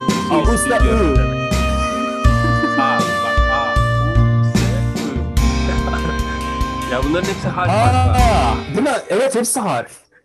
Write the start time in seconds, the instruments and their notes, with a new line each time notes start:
Already playing: steel-string acoustic guitar C3 A#3 C4 G4
0.08 steel-string acoustic guitar D#3 A#3 C4, harmonica C5, snare, open hi-hat
0.13 steel-string acoustic guitar G4
0.45 harmonica D5, kick
0.79 fingered electric bass C2, harmonica D#5, kick, open hi-hat
1.16 fingered electric bass C3, steel-string acoustic guitar G4, kick
1.20 steel-string acoustic guitar A#3 C4
1.51 fingered electric bass C2, steel-string acoustic guitar D#3 A#3, snare, open hi-hat
1.55 steel-string acoustic guitar C4 G4
1.90 steel-string acoustic guitar A#3 C4 G4
2.24 fingered electric bass A#1, steel-string acoustic guitar A#2 F3 A#3 D4, harmonica D5, kick, open hi-hat
2.29 steel-string acoustic guitar F4
2.99 steel-string acoustic guitar F3 A#3 D4 F4, snare, open hi-hat
3.38 kick
3.76 fingered electric bass A#1, kick, open hi-hat
4.15 fingered electric bass A#2, steel-string acoustic guitar A#3 D4 F4, kick
4.55 fingered electric bass A#1, steel-string acoustic guitar F3 A#3 D4 F4, snare, open hi-hat
4.95 steel-string acoustic guitar A#3 D4 F4, snare
5.16 floor tom
5.37 fingered electric bass C2, steel-string acoustic guitar C3 D#3, harmonica C5, kick, crash
5.41 steel-string acoustic guitar A#3 C4 G4
5.78 kick, crash
5.98 crash
6.19 kick, crash
6.41 crash
6.61 kick, crash
6.81 crash
7.02 kick, crash
7.23 snare
7.44 high tom
7.65 mid tom
7.85 mid tom
8.06 floor tom
8.17 fingered electric bass C2, steel-string acoustic guitar C3 D#3, harmonica C5, kick, snare, crash
8.22 steel-string acoustic guitar A#3 C4 G4